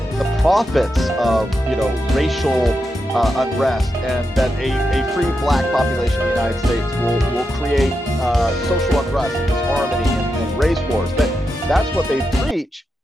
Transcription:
Already playing: C3 F3 A3 D#4 D#5
0.09 A1 G4, muted clean electric guitar stroke, open hi-hat, low conga
0.25 F4 A4 F5, closed hi-hat
0.38 muted clean electric guitar stroke, kick, closed hi-hat
0.53 muted clean electric guitar stroke, snare
0.67 C2 A4, closed hi-hat, muted conga, low conga
0.82 muted clean electric guitar stroke, closed hi-hat
0.95 F2 C5, muted clean electric guitar stroke, kick, snare, closed hi-hat, high conga
1.10 F4 A4 F5
1.23 C2 G3 A#3 E4 G4 A#4 E5, open hi-hat, high conga
1.39 B1, muted clean electric guitar stroke, closed hi-hat
1.51 C2 G4, muted clean electric guitar stroke, kick, closed hi-hat
1.66 G4 A#4 E5
1.81 C2 G4 A#4 E5, closed hi-hat, muted conga
1.96 muted clean electric guitar stroke, closed hi-hat
2.08 D2 G4 A#4 E5, kick, snare, closed hi-hat, high conga
2.24 muted clean electric guitar stroke
2.38 E2, muted clean electric guitar stroke, open hi-hat, low conga
2.52 G4 A#4 G5, closed hi-hat
2.66 G4 A#4 E5, kick, closed hi-hat
2.81 muted clean electric guitar stroke, snare
2.95 G2, muted clean electric guitar stroke, closed hi-hat, muted conga
3.10 G4 A#4 G5, closed hi-hat
3.23 C3 G4 G5, muted clean electric guitar stroke, kick, snare, closed hi-hat, high conga
3.38 G4 A#4 G5
3.50 G2 G4 A#4 E5, open hi-hat, high conga
3.66 E1, muted clean electric guitar stroke, closed hi-hat
3.79 F1 F3 G#3 D#4 F4 F5, muted clean electric guitar stroke, kick, closed hi-hat, muted conga
3.95 F4 G#4 D#5, closed hi-hat
4.08 F1 F4 G#4 D#5, closed hi-hat, muted conga
4.23 muted clean electric guitar stroke, closed hi-hat
4.36 G1 F4 G#4 D#5, kick, snare, closed hi-hat, high conga
4.52 muted clean electric guitar stroke
4.65 G#1 G4, muted clean electric guitar stroke, open hi-hat, low conga
4.80 F4 G#4 F5, closed hi-hat
4.93 muted clean electric guitar stroke, kick, closed hi-hat
5.08 F4 G#4 D#5, snare, closed hi-hat
5.21 C2 G#4, muted clean electric guitar stroke, closed hi-hat, muted conga, low conga
5.37 muted clean electric guitar stroke, closed hi-hat
5.50 F2 C5, muted clean electric guitar stroke, kick, snare, closed hi-hat, high conga
5.64 F4 G#4 F5
5.77 D2 F4 G#4 D#5, open hi-hat, high conga
5.93 E1 A#4, muted clean electric guitar stroke, closed hi-hat
6.06 F1 F4 C5, muted clean electric guitar stroke, kick, closed hi-hat
6.21 F4 G#4 D#5
6.35 F1 F4 G#4 A#4 D#5, closed hi-hat, muted conga
6.50 muted clean electric guitar stroke, closed hi-hat
6.63 G#1 F4 G#4 D#5, kick, snare, closed hi-hat, high conga
6.78 muted clean electric guitar stroke
6.92 A#1, muted clean electric guitar stroke, closed hi-hat, low conga
7.07 F4 G#4 F5, closed hi-hat
7.20 F4 G#4 D#5, kick, closed hi-hat
7.35 muted clean electric guitar stroke, snare, closed hi-hat
7.48 C2, muted clean electric guitar stroke, closed hi-hat, muted conga
7.63 F4 G#4 F5, closed hi-hat
7.77 F2, muted clean electric guitar stroke, kick, snare, closed hi-hat, high conga
7.91 F4 G#4 F5, closed hi-hat
8.05 D2 F4 G#4 D#5, open hi-hat, high conga
8.20 E1, muted clean electric guitar stroke, closed hi-hat
8.34 F1 C3 F3 A#3 C4 D#4 A#4 C5, muted clean electric guitar stroke, kick, crash, muted conga
8.48 F4 A#4 D#5
8.61 F1 F4 A#4 D#5, closed hi-hat, muted conga
8.77 muted clean electric guitar stroke, closed hi-hat
8.90 F4 A#4 D#5, kick, snare, closed hi-hat, high conga
9.05 G1, muted clean electric guitar stroke, closed hi-hat
9.19 D4 A#4 D5, muted clean electric guitar stroke, open hi-hat, low conga
9.35 F1 F4 A#4 F5, closed hi-hat
9.47 D#4 F4 A#4 D#5, kick, closed hi-hat
9.51 F4
9.63 F1, muted clean electric guitar stroke, closed hi-hat
9.76 muted clean electric guitar stroke, closed hi-hat, muted conga
9.91 F1 F4 A#4 F5, closed hi-hat
10.04 G1 F4 F5, muted clean electric guitar stroke, kick, snare, closed hi-hat, high conga
10.19 F4 A#4 F5
10.32 E1 D#4 F4 A#4 D#5, open hi-hat, high conga
10.47 C4 C5, muted clean electric guitar stroke, closed hi-hat
10.60 F1 C4 C5, muted clean electric guitar stroke, kick, closed hi-hat, muted conga
10.77 F4 A#4 D#5
10.89 F1 F4 A#4 D#5, closed hi-hat, muted conga
11.05 muted clean electric guitar stroke, closed hi-hat
11.17 F4 A#4 D#5, kick, snare, closed hi-hat, high conga
11.34 G1, muted clean electric guitar stroke
11.47 D4 D5, muted clean electric guitar stroke, open hi-hat, low conga
11.62 F1 F4 A#4 F5, closed hi-hat
11.75 D#4 F4 A#4 D#5, kick, closed hi-hat
11.91 F1, muted clean electric guitar stroke, snare
12.04 muted clean electric guitar stroke, closed hi-hat, muted conga
12.20 F1 F4 A#4 F5, closed hi-hat
12.32 G1 F4 F5, muted clean electric guitar stroke, kick, snare, closed hi-hat, high conga
12.47 F4 F5, closed hi-hat

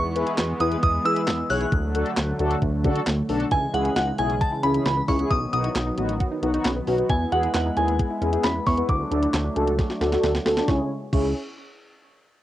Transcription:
Already playing: E2 E3 G#3 B3 C#6
0.16 E4 G#4 B4, closed hi-hat
0.27 closed hi-hat
0.38 E2, snare, clap, closed hi-hat
0.60 E2 E4 G#4 B4 D#6, closed hi-hat
0.72 closed hi-hat
0.83 E2 D#6, kick, closed hi-hat
1.05 E3 E4 G#4 B4 E6, closed hi-hat
1.16 closed hi-hat
1.27 E2, snare, clap, closed hi-hat
1.50 B1 E4 G#4 C#5 F#6, open hi-hat
1.61 closed hi-hat
1.72 D2 D3 F#3 A3, kick, closed hi-hat
1.95 D4 F#4 A4, closed hi-hat
2.06 closed hi-hat
2.17 D2, snare, clap, closed hi-hat
2.39 D2 D4 F#4 A4, closed hi-hat
2.51 closed hi-hat
2.62 D2, kick, closed hi-hat
2.84 D3 D4 F#4 A4, kick, closed hi-hat
2.96 closed hi-hat
3.07 D2, snare, clap, closed hi-hat
3.29 B1 D4 F#4 A4, open hi-hat
3.40 closed hi-hat
3.51 C#2 C#3 E3 G#3 E4 G#5, kick, closed hi-hat
3.74 C#2 C#4 E4 F#4 G#4 F#5, closed hi-hat
3.85 E4, closed hi-hat
3.96 C#2 D#4 F#5, snare, closed hi-hat
4.07 D#4
4.18 B1 C#4 E4 G#4 G#5, closed hi-hat
4.30 closed hi-hat
4.41 G#4 A5, kick, closed hi-hat
4.52 E4
4.63 C#2 C#4 E4 G#4 B5, closed hi-hat
4.74 C#4 E4 G#4, closed hi-hat
4.86 C#2 C#4 B5, snare, closed hi-hat
4.97 B3
5.08 C#2 C#4 E4 G#4 C#6, kick, open hi-hat
5.19 B3 C#4 E4 G#4, closed hi-hat
5.30 B1 D#3 F#3 B3 D#4 D#6, kick, closed hi-hat
5.53 B1 B3 D#4 F#4 D#6, closed hi-hat
5.64 E4, closed hi-hat
5.75 B1 D#4, snare, clap, closed hi-hat
5.87 D#4
5.98 A1 B3 D#4 F#4, closed hi-hat
6.09 closed hi-hat
6.20 F#4, kick, closed hi-hat
6.31 D#4
6.42 B1 B3 D#4 F#4, closed hi-hat
6.54 B3 D#4 F#4, closed hi-hat
6.65 B1 C#4, snare, clap, closed hi-hat
6.76 B3
6.87 B1 B3 C#4 D#4 F#4, open hi-hat
6.98 B3 D#4 F#4, closed hi-hat
7.09 E2 G#3 E4 G#5, kick, closed hi-hat
7.32 E2 B3 E4 F#4 G#4 F#5, closed hi-hat
7.43 E4, closed hi-hat
7.54 E2 D#4 F#5, snare, clap, closed hi-hat
7.66 D#4
7.77 D#2 B3 C#4 E4 G#4 G#5, closed hi-hat
7.88 closed hi-hat
7.99 G#4, kick, closed hi-hat
8.11 E4
8.22 E2 B3 C#4 E4 G#4, closed hi-hat
8.33 B3 E4 G#4, closed hi-hat
8.44 E2 C#4 B5, snare, clap, closed hi-hat
8.55 B3
8.66 E2 B3 C#4 E4 G#4 C#6, kick, open hi-hat
8.77 B3 E4 B4, closed hi-hat
8.89 D2 F#3 A3 D4 E4 D6, kick, closed hi-hat
9.11 D2 D4 F#4 A4, closed hi-hat
9.22 E4, closed hi-hat
9.34 D2 D4, snare, clap, closed hi-hat
9.45 D4
9.56 C#2 C#4 D4 F#4 A4, closed hi-hat
9.67 closed hi-hat
9.78 G#4, kick, snare, closed hi-hat
9.89 F#4, snare
10.01 D2 D4 F#4 A4, snare, closed hi-hat
10.12 D4 F#4 A4, snare, closed hi-hat
10.23 D2 D4, snare, closed hi-hat
10.34 B3, snare
10.45 D2 C#4 D4 F#4 A4, snare, open hi-hat
10.57 B3 D4 F#4 A4, snare, closed hi-hat
10.68 C#2 C#3 G#3 C#4 E4 C#5 G#5 C#6, kick, snare
11.13 C#2 C#4 E4 G#4 C#6, kick, crash

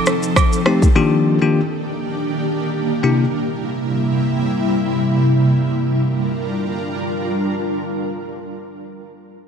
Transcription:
Already playing: F3 C4 D#4 A4
0.06 cross-stick, shaker
0.23 shaker
0.36 kick, cross-stick, high agogo, shaker
0.53 shaker
0.66 A3 C4 D#4 G4, cross-stick
0.82 kick, shaker
0.95 D#3 A#3 D4 F4 G4
1.42 D#3 A#3 D4 F4 G4
3.03 C3 G3 A#3 D4 E4 G4
5.71 G3 D4 F4 A#4

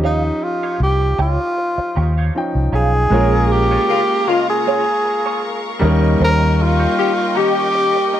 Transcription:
Already playing: D#2 F3 C#4 D#4 G4
0.04 D#4 G4 C#5 F5
0.42 F4, muted clean electric guitar stroke
0.63 D#4 G4 C#5 F5
0.80 C2 G4, muted clean electric guitar stroke
1.01 muted clean electric guitar stroke
1.18 C#2 D#4 F4 G4 C#5 G5
1.40 muted clean electric guitar stroke
1.58 muted clean electric guitar stroke
1.78 muted fingered electric bass stroke, muted clean electric guitar stroke
1.96 D#2 D#4 G4 C#5 G5
2.17 D#4 G4 C#5 F5
2.35 F3 C#4 D#4 G5, muted clean electric guitar stroke
2.55 C2
2.72 B1 D#4 G4 G#4 C#5 F5
2.94 muted clean electric guitar stroke
3.10 A#1 G#3 A#3 C#4 F4 G#4 A#4 C#5 F5 A#5 C#6
3.15 A#4
3.33 muted clean electric guitar stroke
3.50 G4, muted clean electric guitar stroke
3.71 A#3 F4 G#4 C#5
3.89 C#3 A#3 F4, muted clean electric guitar stroke
4.10 muted clean electric guitar stroke
4.28 C#3 A#3 F4 G#4 D#5
4.49 G#4, muted clean electric guitar stroke
4.67 A#3 F4 G#4 C#5
5.05 muted clean electric guitar stroke
5.26 A#3 F4 G#4 C#5
5.44 muted clean electric guitar stroke
5.79 D#2 G3 A#3 C#4 D#4 G4 C#5 D#5 G5
5.83 D#4 A#4
6.02 muted clean electric guitar stroke
6.20 D#2 A#3 D#4 G4 C#5
6.24 A#4
6.59 F4, muted clean electric guitar stroke
6.79 A#3 D#4 G4 C#5
6.98 D#3 C#4 G4
7.18 muted clean electric guitar stroke
7.35 D#3 A#3 C#4 D#4 G4 D#5
7.57 muted clean electric guitar stroke
7.74 muted clean electric guitar stroke
7.96 muted clean electric guitar stroke
8.13 A#3 D#4 G4 D#5

